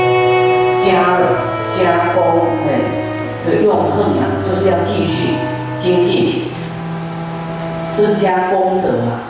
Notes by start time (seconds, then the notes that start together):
Already playing: B2 F#4 B4
0.00 D#5
1.18 A2 E4 B4 D#5
1.60 A4
1.99 F#4
2.41 D#4 D#5
3.25 B3
3.67 G2 G3 B4 E5
5.07 B2 D#4 A5
6.46 E3 E4 G4 G5
7.88 G5